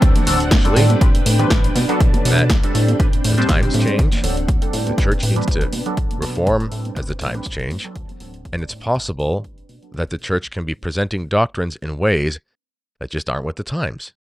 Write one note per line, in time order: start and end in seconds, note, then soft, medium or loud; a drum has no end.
0.00 0.12 D2 loud
0.00 0.24 F#3 medium
0.00 0.24 C4 medium
0.00 1.73 C4 medium
0.00 0.24 D4 medium
0.00 8.66 D4 medium
0.00 0.24 A4 loud
0.00 0.76 F#5 medium
0.00 kick loud
0.00 closed hi-hat medium
0.00 shaker medium
0.16 closed hi-hat soft
0.16 high conga medium
0.16 low conga medium
0.16 shaker soft
0.27 0.53 D1 medium
0.27 0.39 F#3 medium
0.27 0.39 C4 medium
0.27 0.39 D4 medium
0.27 0.39 A4 medium
0.27 open hi-hat loud
0.40 closed hi-hat soft
0.40 shaker medium
0.51 0.62 D2 medium
0.51 kick loud
0.51 snare loud
0.51 closed hi-hat medium
0.51 high conga medium
0.51 shaker medium
0.65 0.98 G3 medium
0.65 0.98 C4 medium
0.65 0.99 D4 medium
0.65 0.99 A4 medium
0.65 closed hi-hat soft
0.65 shaker soft
0.76 0.96 A2 loud
0.76 2.73 B4 medium
0.76 1.75 G5 medium
0.76 open hi-hat medium
0.90 closed hi-hat soft
0.90 high conga medium
0.90 shaker medium
1.01 1.11 A1 medium
1.01 1.08 G3 medium
1.01 1.09 C4 medium
1.01 1.09 D4 medium
1.01 1.09 B4 loud
1.01 kick loud
1.01 closed hi-hat medium
1.01 shaker medium
1.15 1.24 A2 soft
1.15 closed hi-hat medium
1.15 shaker soft
1.26 1.45 A2 medium
1.26 open hi-hat loud
1.39 1.74 G3 medium
1.39 1.74 C4 medium
1.39 1.74 D4 medium
1.39 1.75 B4 medium
1.39 closed hi-hat soft
1.39 high conga medium
1.39 low conga medium
1.39 shaker medium
1.50 1.70 A1 medium
1.50 kick loud
1.50 snare loud
1.50 closed hi-hat medium
1.50 shaker medium
1.64 closed hi-hat soft
1.64 shaker soft
1.75 1.86 B2 medium
1.75 2.74 A5 medium
1.75 open hi-hat medium
1.75 high conga medium
1.89 2.22 F#3 medium
1.89 2.22 B3 medium
1.89 2.23 D4 medium
1.89 2.23 A4 loud
1.89 closed hi-hat soft
1.89 shaker medium
2.00 2.11 B1 loud
2.00 kick loud
2.00 closed hi-hat medium
2.00 shaker medium
2.13 2.23 B2 soft
2.13 closed hi-hat soft
2.13 high conga loud
2.13 low conga medium
2.13 shaker soft
2.25 2.52 B2 medium
2.25 2.37 F#3 medium
2.25 2.37 B3 medium
2.25 2.37 D4 medium
2.25 2.37 A4 medium
2.25 open hi-hat loud
2.39 closed hi-hat soft
2.39 shaker medium
2.50 2.60 B1 medium
2.50 kick loud
2.50 snare loud
2.50 closed hi-hat medium
2.50 high conga medium
2.50 shaker medium
2.63 2.97 G3 medium
2.63 2.97 C4 medium
2.63 2.97 D4 medium
2.63 2.97 A4 medium
2.63 closed hi-hat soft
2.75 2.94 A2 medium
2.75 5.69 C4 medium
2.75 3.97 G5 medium
2.75 3.98 B5 medium
2.75 open hi-hat medium
2.88 closed hi-hat soft
2.88 high conga medium
2.88 shaker medium
2.99 3.10 A1 medium
2.99 3.07 G3 medium
2.99 3.07 C4 medium
2.99 3.07 D4 medium
2.99 3.07 B4 medium
2.99 kick loud
2.99 closed hi-hat medium
3.13 3.22 A2 soft
3.13 closed hi-hat soft
3.13 shaker soft
3.24 3.44 A2 medium
3.24 open hi-hat loud
3.38 3.59 G3 medium
3.38 3.59 C4 medium
3.38 3.60 D4 medium
3.38 3.60 C5 loud
3.38 closed hi-hat soft
3.38 high conga medium
3.38 shaker medium
3.49 3.68 A1 medium
3.49 kick loud
3.49 snare loud
3.49 closed hi-hat medium
3.62 3.97 G3 medium
3.62 3.97 C4 medium
3.62 3.98 D4 medium
3.62 3.98 C5 medium
3.62 closed hi-hat soft
3.74 3.84 A2 medium
3.74 open hi-hat medium
3.74 high conga medium
3.88 closed hi-hat soft
3.99 4.09 D2 medium
3.99 4.73 F#5 medium
3.99 kick loud
3.99 closed hi-hat medium
3.99 shaker medium
4.12 closed hi-hat soft
4.12 high conga loud
4.12 low conga medium
4.12 shaker soft
4.23 4.50 D1 medium
4.23 4.35 F#3 medium
4.23 4.35 C4 medium
4.23 4.36 D4 medium
4.23 4.36 A4 medium
4.23 open hi-hat loud
4.37 closed hi-hat soft
4.37 shaker medium
4.48 4.59 D2 medium
4.48 kick medium
4.48 closed hi-hat medium
4.48 high conga medium
4.48 shaker medium
4.62 4.95 G3 medium
4.62 4.95 C4 medium
4.62 4.95 D4 medium
4.62 4.96 A4 medium
4.62 closed hi-hat soft
4.62 shaker soft
4.73 4.92 A2 medium
4.73 6.69 B4 medium
4.73 5.71 G5 medium
4.73 open hi-hat medium
4.87 closed hi-hat soft
4.87 high conga medium
4.87 shaker medium
4.98 5.08 A1 medium
4.98 5.05 G3 medium
4.98 5.05 C4 medium
4.98 5.06 D4 medium
4.98 5.06 B4 medium
4.98 kick loud
4.98 closed hi-hat medium
5.12 5.21 A2 soft
5.12 closed hi-hat soft
5.12 shaker soft
5.23 5.42 A2 medium
5.23 open hi-hat loud
5.36 5.71 G3 medium
5.36 5.71 C4 medium
5.36 5.71 D4 medium
5.36 5.71 B4 medium
5.36 closed hi-hat soft
5.36 high conga medium
5.36 low conga medium
5.36 shaker medium
5.48 5.67 A1 medium
5.48 kick loud
5.48 closed hi-hat medium
5.61 closed hi-hat soft
5.61 shaker soft
5.72 5.83 B2 medium
5.72 6.71 A5 medium
5.72 open hi-hat medium
5.72 high conga medium
5.86 6.19 F#3 medium
5.86 6.19 B3 medium
5.86 6.19 D4 medium
5.86 6.20 A4 loud
5.86 closed hi-hat soft
5.86 shaker medium
5.97 6.07 B1 medium
5.97 kick loud
5.97 closed hi-hat medium
6.11 6.20 B2 soft
6.11 closed hi-hat soft
6.11 high conga medium
6.11 low conga medium
6.11 shaker soft
6.22 6.48 B2 medium
6.22 6.34 F#3 medium
6.22 6.34 B3 medium
6.22 6.34 D4 medium
6.22 6.34 A4 medium
6.22 open hi-hat loud
6.36 closed hi-hat soft
6.36 shaker medium
6.46 6.57 B1 medium
6.46 kick medium
6.46 closed hi-hat medium
6.46 high conga medium
6.46 shaker medium
6.60 6.94 G3 medium
6.60 6.94 C4 medium
6.60 6.94 D4 medium
6.60 6.94 A4 medium
6.60 closed hi-hat soft
6.60 shaker soft
6.72 6.91 A2 loud
6.72 9.66 C4 medium
6.72 7.94 B4 medium
6.72 7.94 G5 medium
6.72 open hi-hat medium
6.85 closed hi-hat soft
6.85 high conga medium
6.85 shaker medium
6.96 7.07 A1 medium
6.96 7.04 G3 medium
6.96 7.04 C4 medium
6.96 7.04 D4 medium
6.96 7.04 B4 loud
6.96 kick loud
6.96 closed hi-hat medium
7.10 7.19 A2 soft
7.10 closed hi-hat soft
7.10 shaker soft
7.21 7.40 A2 medium
7.21 open hi-hat loud
7.34 7.81 G3 medium
7.34 7.81 C4 medium
7.34 7.81 D4 medium
7.34 7.81 B4 medium
7.34 closed hi-hat soft
7.34 high conga medium
7.34 shaker medium
7.46 7.65 A1 medium
7.46 kick medium
7.46 closed hi-hat medium
7.59 closed hi-hat soft
7.59 shaker soft
7.71 7.81 A2 medium
7.71 open hi-hat medium
7.71 high conga medium
7.84 8.17 F#3 medium
7.84 8.18 C4 medium
7.84 8.18 D4 medium
7.84 8.18 A4 loud
7.84 closed hi-hat soft
7.84 shaker medium
7.95 8.06 D2 medium
7.95 8.69 F#5 medium
7.95 kick loud
7.95 closed hi-hat medium
7.95 shaker medium
8.09 closed hi-hat soft
8.09 high conga medium
8.09 low conga medium
8.09 shaker soft
8.20 8.47 D1 medium
8.20 8.32 F#3 medium
8.20 8.32 C4 medium
8.20 8.32 D4 medium
8.20 8.33 A4 medium
8.20 open hi-hat medium
8.33 closed hi-hat soft
8.33 shaker medium
8.45 8.55 D2 medium
8.45 kick medium
8.45 closed hi-hat medium
8.45 high conga medium
8.45 shaker medium
8.58 8.92 G3 medium
8.58 8.92 C4 medium
8.58 8.92 D4 medium
8.58 8.92 A4 medium
8.58 closed hi-hat soft
8.58 shaker soft
8.70 8.89 A2 medium
8.70 11.89 D4 medium
8.70 11.89 B4 medium
8.70 9.68 G5 medium
8.70 open hi-hat medium
8.83 closed hi-hat soft
8.83 high conga medium
8.83 shaker medium
8.94 9.05 A1 medium
8.94 9.02 G3 medium
8.94 9.02 C4 medium
8.94 9.02 D4 medium
8.94 9.02 B4 medium
8.94 kick loud
8.94 closed hi-hat medium
9.08 9.17 A2 soft
9.08 closed hi-hat soft
9.08 shaker soft
9.19 9.39 A2 medium
9.19 open hi-hat medium
9.32 9.68 G3 medium
9.32 9.68 C4 medium
9.32 9.68 D4 medium
9.32 9.68 B4 medium
9.32 closed hi-hat soft
9.32 high conga medium
9.32 low conga medium
9.32 shaker medium
9.44 9.63 A1 medium
9.44 kick medium
9.44 closed hi-hat medium
9.44 shaker medium
9.57 closed hi-hat soft
9.57 shaker soft
9.69 9.79 B2 medium
9.69 10.67 A5 medium
9.69 open hi-hat medium
9.69 high conga medium
9.82 10.16 F#3 medium
9.82 10.16 B3 medium
9.82 10.16 D4 medium
9.82 10.16 A4 loud
9.82 closed hi-hat soft
9.82 shaker medium
9.94 10.04 B1 medium
9.94 kick loud
9.94 closed hi-hat medium
10.07 10.16 B2 soft
10.07 closed hi-hat soft
10.07 high conga medium
10.07 low conga medium
10.07 shaker soft
10.18 10.45 B2 medium
10.18 10.30 F#3 medium
10.18 10.31 B3 medium
10.18 10.31 D4 medium
10.18 10.31 A4 medium
10.18 open hi-hat medium
10.32 closed hi-hat soft
10.32 shaker medium
10.43 10.54 B1 medium
10.43 kick medium
10.43 closed hi-hat medium
10.43 high conga medium
10.43 shaker medium
10.56 10.90 G3 medium
10.56 10.90 C4 medium
10.56 10.90 D4 medium
10.56 10.90 A4 medium
10.56 closed hi-hat medium
10.68 10.87 A2 medium
10.68 11.91 C4 medium
10.68 11.91 G5 medium
10.68 open hi-hat medium
10.81 closed hi-hat soft
10.81 high conga medium
10.81 shaker medium
10.93 11.03 A1 medium
10.93 kick loud
10.93 closed hi-hat medium
11.06 11.16 A2 soft
11.06 closed hi-hat medium
11.06 shaker soft
11.18 11.44 A2 medium
11.18 open hi-hat medium
11.31 11.77 G3 medium
11.31 11.78 C4 medium
11.31 11.78 D4 medium
11.31 11.78 B4 medium
11.31 closed hi-hat soft
11.31 high conga medium
11.31 shaker medium
11.43 11.62 A1 medium
11.43 kick medium
11.43 closed hi-hat medium
11.56 closed hi-hat medium
11.56 shaker soft
11.67 11.78 A2 medium
11.67 open hi-hat medium
11.67 high conga medium
11.80 11.91 G3 medium
11.80 11.91 C4 medium
11.80 11.91 D4 medium
11.80 11.91 B4 medium
11.80 closed hi-hat soft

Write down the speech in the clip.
is essentially that the times change, the church needs to reform as the times change, and it's possible that the church can be presenting doctrines in ways that just aren't with the times.